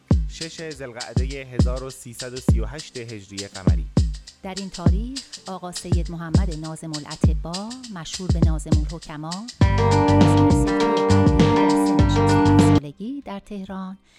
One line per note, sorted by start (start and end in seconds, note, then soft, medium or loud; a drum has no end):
0.11 kick loud
0.11 shaker soft
0.41 shaker medium
0.58 shaker soft
0.71 shaker soft
1.01 shaker medium
1.17 kick soft
1.17 shaker soft
1.30 shaker soft
1.59 kick medium
1.59 shaker medium
1.77 shaker soft
1.90 shaker soft
2.19 shaker medium
2.36 shaker soft
2.49 kick loud
2.49 shaker soft
2.79 shaker medium
2.95 shaker soft
3.09 shaker soft
3.38 shaker medium
3.55 shaker soft
3.67 kick loud
3.67 shaker soft
3.97 kick medium
3.97 shaker medium
4.14 shaker soft
4.27 shaker soft
4.57 shaker medium
4.74 shaker soft
4.86 kick loud
4.86 shaker soft
5.16 shaker medium
5.33 shaker soft
5.46 shaker soft
5.76 shaker medium
5.92 kick medium
5.92 shaker soft
6.05 shaker soft
6.35 kick loud
6.35 shaker medium
6.51 shaker soft
6.64 shaker soft
6.94 shaker medium
7.11 shaker soft
7.24 kick loud
7.24 shaker soft
7.54 shaker medium
7.71 shaker soft
7.84 shaker soft
8.13 shaker medium
8.30 kick medium
8.30 shaker soft
8.43 kick medium
8.43 shaker soft
8.72 kick medium
8.72 shaker medium
8.89 shaker soft
9.02 shaker soft
9.32 shaker medium
9.49 shaker soft
9.61 9.98 G1 medium
9.61 10.66 G3 medium
9.61 kick loud
9.61 open hi-hat medium
9.61 shaker soft
9.78 10.20 A#3 medium
9.78 open hi-hat soft
9.91 11.09 D4 medium
9.91 shaker medium
10.08 10.44 G1 medium
10.08 open hi-hat soft
10.08 shaker soft
10.21 10.80 A#3 medium
10.21 snare medium
10.21 open hi-hat medium
10.21 shaker soft
10.37 open hi-hat soft
10.50 10.61 C2 medium
10.50 kick loud
10.50 shaker medium
10.67 11.55 G3 medium
10.67 shaker soft
10.80 11.39 A#3 medium
10.80 open hi-hat medium
10.80 shaker soft
10.97 open hi-hat soft
11.10 11.21 G2 medium
11.10 12.28 D4 medium
11.10 shaker medium
11.27 11.35 D2 medium
11.27 kick loud
11.27 open hi-hat soft
11.27 shaker soft
11.39 11.50 G1 medium
11.39 12.15 A#3 medium
11.39 snare loud
11.39 open hi-hat medium
11.39 shaker soft
11.56 11.98 G3 medium
11.56 open hi-hat soft
11.70 shaker medium
11.86 shaker soft
11.99 12.36 G1 medium
11.99 12.79 G3 medium
11.99 kick loud
11.99 open hi-hat medium
11.99 shaker soft
12.16 12.58 A#3 medium
12.16 open hi-hat soft
12.29 12.79 D4 medium
12.29 shaker medium
12.45 12.79 G1 medium
12.45 open hi-hat soft
12.45 shaker soft
12.59 12.79 A#3 medium
12.59 snare medium
12.59 open hi-hat medium
12.59 shaker soft
12.75 open hi-hat soft